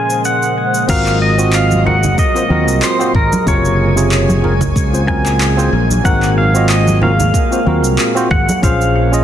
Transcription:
Already playing: A#2 C#3 F3 G#3 A#3 C#4 G#4 C5 D#5 F5 G#5
0.10 cabasa
0.25 F#5, cabasa
0.42 cabasa
0.74 cabasa
0.88 G#1 A#2 F#3 G#3 A#3 C4 F4 F#4 A#4 D#5 F5, kick, crash, cabasa
1.06 clap, cabasa
1.22 D#5
1.38 C4 F4 F#4 D#5, cabasa
1.53 F5, clap, cabasa
1.71 high conga, cabasa
1.84 C4 F4 F#4 A#4 F#5, low conga
2.03 low conga, cabasa
2.18 D#5, kick, cabasa
2.34 C4 F4 F#4 C5, cabasa
2.49 D#2 C4 F4 F#4 A#4, high conga
2.68 C2, cabasa
2.82 C5, clap, cabasa
2.99 C4 F4 F#4 C5, cabasa
3.15 G#1 A#4, kick
3.33 high conga, cabasa
3.46 F#1 C3 F#3 A#3 F4 G#4 A#4 C#5 G#5, kick, cabasa
3.65 cabasa
3.96 C3 F4 G#4 C#5, cabasa
4.12 clap, cabasa
4.29 high conga, cabasa
4.42 C4 F4 G#4 A#4, low conga
4.61 kick, low conga, cabasa
4.76 C#2, kick, cabasa
4.92 C4 F4 G#4 C5, cabasa
5.07 C4 F4 G#4 A#4 G#5, kick, high conga, low conga
5.26 clap, cabasa
5.41 clap, cabasa
5.57 C4 F4 G#4 C5, cabasa
5.73 A#1
5.90 high conga, cabasa
6.04 G#1 C4 D#4 F#4 A#4 F#5, kick, cabasa
6.23 clap, cabasa
6.38 F5
6.54 C4 F4 F#4 D#5, cabasa
6.69 D#5, clap, cabasa
6.87 high conga, cabasa
7.01 C4 F4 F#4 A#4 F5, low conga
7.19 low conga, cabasa
7.34 kick, cabasa
7.51 C4 F4 F#4 C5, cabasa
7.66 D#2 C4 F4 F#4 A#4, high conga
7.84 C2, cabasa
7.99 clap, cabasa
8.15 C4 F4 F#4 C5, cabasa
8.31 G#1 F#5, kick
8.49 high conga, cabasa
8.62 A#1 F3 A#3 C#4 F4 G#4 C5 F5, kick, cabasa
8.81 cabasa
9.12 C#4 F4 G#4 D#5, cabasa

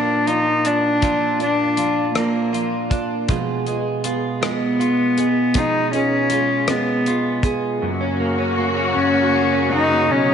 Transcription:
Already playing: A#2 F3 A#3 D4 F4
0.26 F3 A#3 D#4 F4, closed hi-hat
0.64 A#3 D4 F4, closed hi-hat
1.01 A#2 F3 A#3 D4 F4, kick, closed hi-hat
1.39 A#3 D4 F4, closed hi-hat
1.77 F3 A#3 D4 F4, closed hi-hat
2.15 A#2 F3 A#3 D4 F4, cross-stick, closed hi-hat
2.52 F3 A#3 D4 F4, closed hi-hat
2.91 A#3 D4 F4, kick, closed hi-hat
3.29 B2 F3 G#3 B3 F4 G#4, kick, closed hi-hat
3.66 G#3 B3 F4 G#4, closed hi-hat
4.04 G#3 B3 F4 G#4, closed hi-hat
4.41 B2 F3 G#3 B3 F4 G#4, cross-stick, closed hi-hat
4.79 G#3 B3 F4 G#4, closed hi-hat
5.17 G#3 B3 F4 G#4, closed hi-hat
5.54 B2 F3 G#3 B3 D#4 F4 G#4, kick, closed hi-hat
5.92 G#3 B3 C#4 F4 G#4, closed hi-hat
6.30 G#3 B3 F4 G#4, closed hi-hat
6.67 B2 F3 G#3 B3 F4 G#4, cross-stick, closed hi-hat
7.05 G#3 B3 F4 G#4, closed hi-hat
7.42 G#3 B3 F4 G#4, kick, closed hi-hat
7.79 F#2 C#3 F#3 A#3 F#4
8.01 C#4
8.20 A#3
8.38 C#4
8.58 A#3
8.76 C#4
8.95 F#2 C#4
9.14 C#4
9.33 A#3
9.53 C#4
9.71 A#3 D#4
9.91 C#4
10.07 B2 B3 C#4 D#4
10.30 C#4

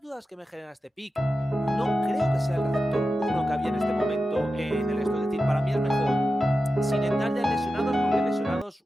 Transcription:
1.16 C#2 E5
1.52 G#3 E4 G#4
1.68 G#5
1.85 G#3 E4 G#4 F#5
2.20 C#2 E5
2.57 G#3 E4 G#4
2.74 D#5
2.93 G#3 E4 G#4 C#5
3.22 G#5
3.28 D#2 F#5
3.64 G#3 F#4 G#4
3.81 E5
4.00 G#3 F#4 G#4 D#5
4.35 D#2 C5
4.71 G#3 F#4 G#4
5.05 G#3 F#4 G#4
5.39 C#2 E5
5.74 G#3 C#4 G#4
5.90 G#5
6.06 G#3 C#4 G#4 F#5
6.41 C#2 E5
6.76 G#3 C#4 G#4
6.92 D#5
7.10 G#3 C#4 G#4 C#5
7.44 E2 G#5
7.78 G#3 C#4 G#4
7.93 F#5
8.12 G#3 C#4 G#4 E5
8.45 E2 C#5

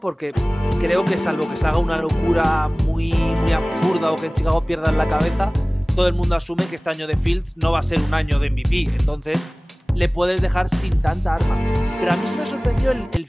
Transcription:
0.35 G1 G2 G3 A#3 F4 A4, kick, closed hi-hat
0.72 kick, closed hi-hat
1.07 snare, closed hi-hat
1.42 closed hi-hat
1.61 F1, kick
1.74 kick, closed hi-hat
1.96 muted fingered electric bass stroke
2.09 F1 G2 G3 A#3 F4 A4, kick, closed hi-hat
2.44 G1, snare, closed hi-hat
2.79 G#1, kick, closed hi-hat
3.12 A1 A2 G3 C4 E4 A4, kick, closed hi-hat
3.34 snare
3.47 kick, closed hi-hat
3.82 snare, closed hi-hat
4.18 closed hi-hat
4.37 G1, kick
4.50 kick, closed hi-hat
4.72 muted fingered electric bass stroke
4.85 G1 A2 G3 C4 E4 A4, kick, closed hi-hat
5.20 A1, snare, closed hi-hat
5.55 F#1, kick, closed hi-hat
5.89 G1, kick, closed hi-hat
6.23 kick, closed hi-hat
6.58 snare, closed hi-hat
6.94 closed hi-hat
7.13 F1, kick
7.26 kick, closed hi-hat
7.48 muted fingered electric bass stroke
7.61 F1, kick, closed hi-hat
7.96 G1, snare, closed hi-hat
8.31 G#1, kick, closed hi-hat
8.65 A1, kick, closed hi-hat
8.86 snare
8.99 kick, closed hi-hat
9.34 snare, closed hi-hat
9.69 closed hi-hat
9.89 G1, kick
10.02 kick, closed hi-hat
10.24 muted fingered electric bass stroke
10.37 G1, kick, closed hi-hat
10.72 A1, snare, closed hi-hat
10.92 kick
11.07 F#1, kick, open hi-hat
11.38 G1 G2 G3 A#3 F4 A4, kick, closed hi-hat
11.75 kick, closed hi-hat
12.10 snare, closed hi-hat
12.45 closed hi-hat
12.65 F1, kick
12.78 kick, closed hi-hat
12.99 muted fingered electric bass stroke
13.13 G2 G3 A#3 F4 A4, closed hi-hat

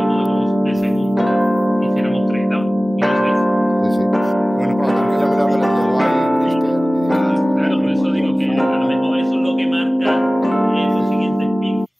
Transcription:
Already playing: G3 A#3 D4 F4 A4
1.17 G3 A#3 D4 F4 B4
1.27 C5
3.02 G3 A#3 D4 F4 C5
4.13 G3 A#3 D4 F4 A#4
4.87 G3 A#3 D4 F4 G4
4.96 A4
5.25 F5
5.61 G3 A#3 D4 F4 G4 A5
5.98 E3 C4 D4 E4 A4
6.05 F3
7.09 G3 C4 D4 D#4 A#4
8.57 G#3 C4 C#4 F4 A#4
10.05 G#3 C4 C#4 F4 A#4
10.42 G3 A#3 D4 F4 G4
10.52 A4

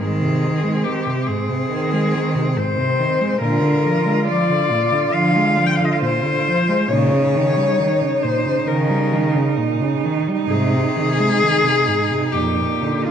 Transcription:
0.00 G#2 D#3 C4 G#4
0.22 C3
0.43 D#3
0.64 G#3
0.84 D#3 G4
1.06 C3
1.27 G#2 G#4
1.49 C3
1.70 D#3
1.92 G#3
2.14 D#3
2.35 C3
2.57 G#2 C5
2.78 C3
2.99 D#3
3.20 G#3
3.41 A#2 D3 F4 A#4
3.63 D3
3.84 F3
4.05 G#3
4.27 F3 D5
4.49 D3
4.71 A#2
4.92 D3
5.13 D3 F3 F5
5.35 G#3
5.57 F3
5.66 G5
5.76 D3 F5
5.85 D#5
5.93 F5
6.02 A#2 C5
6.25 D3
6.47 F3
6.68 G#3
6.88 A#2 C#3 D#4 C#5
7.12 C#3
7.34 D#3
7.56 G3
7.78 D#3
8.01 C#3
8.23 A#2 C5
8.46 C#3
8.68 C#3 D#3 A#4
8.89 G3
9.12 D#3
9.35 C#3
9.58 A#2
9.81 C#3
10.04 D#3
10.27 G3
10.48 G#2 C3 G#4
10.74 C3
10.96 D#3
11.19 G#3
11.42 D#3
11.64 C3
11.87 G#2
12.11 C3
12.31 F2 A#2 G4
12.58 A#2
12.83 D3
13.05 F3 F4

